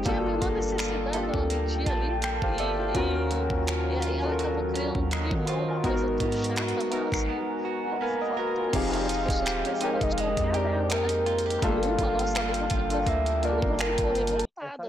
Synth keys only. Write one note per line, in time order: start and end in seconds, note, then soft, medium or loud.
0.05 1.06 A#3 loud
0.05 1.07 D4 medium
0.05 1.07 F4 loud
0.05 1.08 A4 loud
1.14 1.81 A#3 medium
1.14 1.82 D4 medium
1.14 1.82 F4 medium
1.14 1.23 G4 medium
1.23 1.86 A4 medium
1.88 2.21 A5 medium
2.24 2.41 G5 medium
2.43 2.59 G4 medium
2.43 2.58 C5 medium
2.43 2.58 F5 medium
2.60 2.78 A4 medium
2.60 2.78 D5 medium
2.60 2.93 E5 medium
2.79 3.14 C5 medium
2.79 3.13 F5 medium
2.94 4.12 C#4 loud
2.94 4.12 F4 loud
2.94 4.13 F#4 loud
2.94 4.13 A#4 loud
4.22 5.39 C#4 medium
4.22 5.12 F4 medium
4.22 5.13 F#4 medium
4.22 4.30 A4 medium
4.32 5.12 A#4 medium
5.13 5.47 A#4 medium
5.13 5.47 D#5 medium
5.49 5.67 F#4 medium
5.49 5.67 C5 medium
5.68 6.03 F4 medium
5.68 5.85 A#4 medium
5.84 6.84 B3 loud
5.84 6.85 D#4 medium
5.84 6.85 F#4 loud
5.84 6.86 A#4 loud
6.92 7.59 B3 medium
6.92 7.60 D#4 medium
6.92 7.60 F#4 medium
6.92 7.61 A#4 medium
8.02 8.20 B4 soft
8.02 8.20 F5 medium
8.02 8.70 G#5 medium
8.21 8.37 A#4 medium
8.21 8.37 D#5 medium
8.38 8.57 F#4 medium
8.38 8.56 B4 medium
8.58 8.92 F4 medium
8.58 8.91 A#4 medium
8.73 9.74 C4 loud
8.73 9.74 D#4 medium
8.73 9.75 G4 medium
8.73 9.75 G#4 loud
9.81 10.48 C4 medium
9.81 10.49 D#4 medium
9.81 10.49 G4 medium
9.81 10.50 A#4 medium
10.53 11.54 C4 medium
10.53 11.55 D#4 medium
10.53 11.55 G4 medium
10.53 11.56 A#4 medium
11.62 11.69 A3 medium
11.62 12.80 D4 medium
11.62 12.80 F4 medium
11.62 12.81 A4 loud
11.68 12.83 A#3 loud
12.90 13.39 A#3 medium
12.90 13.39 D4 medium
12.90 13.40 F4 medium
12.90 13.40 A4 medium
13.42 14.43 A#3 medium
13.42 14.44 D4 medium
13.42 14.44 F4 medium
13.42 14.45 A#4 medium